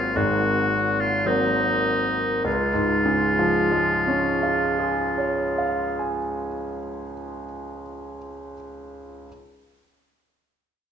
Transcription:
Already playing: G#1 G#2 F#3 A#3 C4 F4
0.16 G#1 G#2 F#4
1.00 F4
1.26 F#3 A#3 C4 D#4
2.44 C#2 F4
2.74 G#2
3.06 C#3
3.39 F3
3.72 G#3
4.07 C#4
4.43 F4
4.79 G#4
5.18 C#5
5.58 F5
5.99 G#5

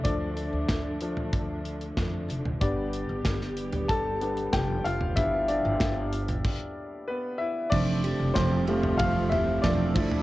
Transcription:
Already playing: D3 F3 A3 D4 E4 D5 E5
0.04 D2 F3 A3 D4 D5, kick, closed hi-hat
0.37 closed hi-hat
0.53 D2
0.69 D2, kick, snare, closed hi-hat
1.01 F3 A3 D4, closed hi-hat
1.17 floor tom
1.33 kick, closed hi-hat
1.65 closed hi-hat
1.81 closed hi-hat
1.97 F2, kick, snare, closed hi-hat
2.29 F1, closed hi-hat
2.46 floor tom
2.61 G1 G3 B3 D4 G4 D5, kick, closed hi-hat
2.93 closed hi-hat
3.09 G1
3.25 G1, kick, snare, closed hi-hat
3.41 snare
3.57 closed hi-hat
3.73 closed hi-hat, floor tom
3.88 A4 A5, kick, closed hi-hat
4.21 G3 B3 D4, closed hi-hat
4.37 closed hi-hat
4.53 F1 G4 G5, kick, snare, closed hi-hat
4.84 F1 F4 F5, closed hi-hat
5.01 floor tom
5.16 G1 F3 G3 B3 D4 E4 E5, kick, closed hi-hat
5.48 D4 D5, closed hi-hat
5.65 G1
5.80 G1, kick, snare, closed hi-hat
6.12 closed hi-hat
6.28 closed hi-hat, floor tom
6.44 kick, crash
7.08 B3 B4
7.38 E4 E5
7.70 F1 C3 F3 G3 A3 C4 D4 G4 D5, kick, crash
8.04 A3 C4 G4, ride
8.20 F1
8.34 F1 F3 A3 C4 C5, kick, snare, ride
8.38 G4
8.68 G3 A3 C4 F4 G4, ride
8.84 floor tom
8.98 F3 A3 F4 F5, kick, ride
9.02 C4 G4
9.30 E4 G4 E5, floor tom, ride
9.34 A3 C4
9.62 E1 F3 A3 C4 D4 G4 D5, kick, snare, ride
9.95 D2 D3 F3 A3 D4 E4, kick, crash
10.12 floor tom

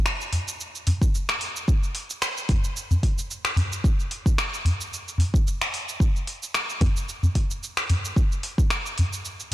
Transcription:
0.06 finger snap, shaker
0.21 shaker
0.33 open hi-hat, udu
0.48 shaker
0.60 shaker
0.75 shaker
0.87 open hi-hat, udu
1.02 kick, shaker
1.15 shaker
1.29 finger snap, shaker
1.41 open hi-hat
1.56 shaker
1.68 kick, shaker
1.83 shaker
1.95 open hi-hat
2.10 shaker
2.22 finger snap, shaker
2.37 shaker
2.49 kick, open hi-hat, udu
2.64 shaker
2.77 shaker
2.91 udu, shaker
3.03 kick, open hi-hat
3.18 shaker
3.31 shaker
3.45 finger snap, shaker
3.57 open hi-hat, udu
3.73 shaker
3.84 kick, shaker
4.00 shaker
4.11 open hi-hat
4.26 kick, shaker
4.38 finger snap, shaker
4.54 shaker
4.65 open hi-hat, udu
4.81 shaker
4.94 shaker
5.08 shaker
5.18 open hi-hat, udu
5.34 kick, shaker
5.47 shaker
5.61 finger snap, shaker
5.74 open hi-hat
5.89 shaker
6.00 kick, shaker
6.16 shaker
6.27 open hi-hat
6.43 shaker
6.54 finger snap, shaker
6.70 shaker
6.81 kick, open hi-hat, udu
6.97 shaker
7.09 shaker
7.23 udu, shaker
7.35 kick, open hi-hat
7.51 shaker
7.63 shaker
7.77 finger snap, shaker
7.90 open hi-hat, udu
8.05 shaker
8.16 kick, shaker
8.32 shaker
8.43 open hi-hat
8.58 kick, shaker
8.70 finger snap, shaker
8.86 shaker
8.98 open hi-hat, udu
9.13 shaker
9.25 shaker
9.40 shaker

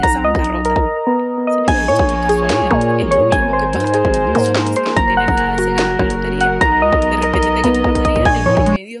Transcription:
0.03 B1 A#5, kick, closed hi-hat
0.24 C#2 D#5
0.35 B1, kick
0.44 closed hi-hat
0.65 A#4, closed hi-hat
0.76 B1, kick
1.07 B3
1.47 D#5
1.68 A#1 A#3 F4 G#4 C#5 G#5, kick, closed hi-hat, crash
1.88 A#2 C#5
1.99 A#1, kick
2.09 closed hi-hat
2.29 G#4, closed hi-hat
2.49 A#2, snare, closed hi-hat
2.61 A#1
2.71 A#2 A#3, kick, cross-stick
2.81 closed hi-hat
3.02 G#1
3.11 C#5, closed hi-hat
3.17 A#2
3.32 G#1 G#3 D#4 A#4 C5 G#5, kick, closed hi-hat
3.53 C5
3.73 G#2, closed hi-hat
3.80 cross-stick, closed hi-hat
3.87 closed hi-hat
3.94 G#4, closed hi-hat
4.05 G#1, kick
4.14 closed hi-hat
4.25 D#2
4.35 G#2 A#3, closed hi-hat
4.46 closed hi-hat
4.55 snare
4.67 closed hi-hat
4.76 C5, closed hi-hat
4.87 snare
4.96 F#1 F#3 F#4 G#4 A#5, kick, closed hi-hat
5.17 F#5
5.28 F#1, kick
5.38 closed hi-hat
5.58 F#4, closed hi-hat
5.78 snare, closed hi-hat
5.99 F#1 F#3, kick, cross-stick
6.10 closed hi-hat
6.41 F#5, closed hi-hat
6.61 B1 B3 D#5 A#5, kick, closed hi-hat
6.82 C#2 D#5
6.93 B1, kick
7.02 closed hi-hat
7.22 A#4, closed hi-hat
7.34 B1, kick
7.43 closed hi-hat
7.64 B1 B3, closed hi-hat
7.75 closed hi-hat
7.84 B1, kick
7.95 kick, closed hi-hat
8.05 D#5, kick, closed hi-hat
8.16 B2, kick
8.25 A#1 A#2 A#3 F4 G#4 C#5 G#5, kick, crash
8.46 A#2 F3 C#5
8.57 A#1, kick
8.66 G#3, closed hi-hat

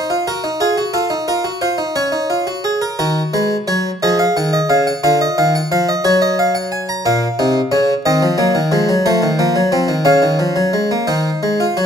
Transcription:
Already playing: C5
0.10 F4
0.27 F#4 A#4
0.44 D#4
0.60 F4 G#4
0.77 F#4
0.94 F4 A4
1.10 D#4
1.28 F4 A#4
1.44 F#4
1.61 F4 C5
1.78 D#4
1.96 C#4 C#5
2.12 D#4
2.30 F4
2.47 F#4
2.64 G#4
2.82 A#4
2.99 D#3 F#4 A#4
3.34 G#3 B4
3.68 F#3 C#5
4.03 F3 G#4 D#5
4.19 F5
4.37 D#3 F#5
4.53 D#5
4.70 C#3 F5
4.87 F#5
5.04 D3 F4 F5
5.21 D#5
5.38 D#3 F5
5.55 F#5
5.72 F3 F5
5.89 D#5
6.04 F#3 F#4 C#5
6.22 D#5
6.39 F5
6.55 F#5
6.72 G#5
6.89 A#5
7.06 A#2 A#3 F5
7.39 C3 D#4
7.72 C#3 C#4
8.06 D#3 C4 D#5
8.22 F3
8.38 F#3 A#3
8.55 D#3
8.72 F3 G#3
8.89 F#3
9.06 F3 A3 C5
9.22 D#3
9.39 F3 A#3
9.56 F#3
9.72 F3 C4
9.88 D#3
10.05 C#3 C#4 F5
10.22 D#3
10.39 F3
10.56 F#3
10.73 G#3
10.91 A#3
11.07 D#3 D#4 C5
11.43 G#3
11.60 F4
11.77 F#3 F#4

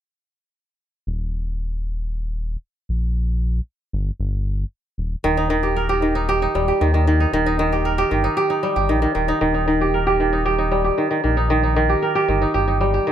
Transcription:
1.07 D#1
2.89 A#1
3.93 G1
4.19 G1
4.98 D#1
5.24 D#1 D#3
5.37 D#4
5.50 D#3
5.63 G4
5.76 A#4
5.89 G4
6.02 D#3
6.15 D#4
6.29 G4
6.42 D#4
6.55 D#1 G3
6.68 G4
6.81 D#2 D#3
6.94 D#3
7.07 D#3
7.20 D#4
7.33 D#1 D#3
7.46 D#4
7.59 D#3
7.72 G4
7.85 A#4
7.98 G4
8.11 G1 D#3
8.24 D#4
8.37 G4
8.50 D#4
8.63 G3
8.76 G1 G4
8.89 A#1 D#3
9.02 D#3
9.15 D#1 D#3
9.28 D#4
9.41 D#1 D#3
9.54 D#4
9.68 D#3
9.81 G4
9.94 A#4
10.07 G4
10.20 D#3
10.33 D#4
10.45 G4
10.58 D#4
10.71 G3
10.84 G4
10.98 D#3
11.11 D#3
11.24 A#1 D#3
11.37 D#4
11.50 D#3
11.63 D#4
11.76 D#3
11.89 G4
12.02 A#4
12.15 G4
12.28 G1 D#3
12.42 D#4
12.54 G1 G4
12.68 D#4
12.81 G3
12.94 G4
13.07 D#3

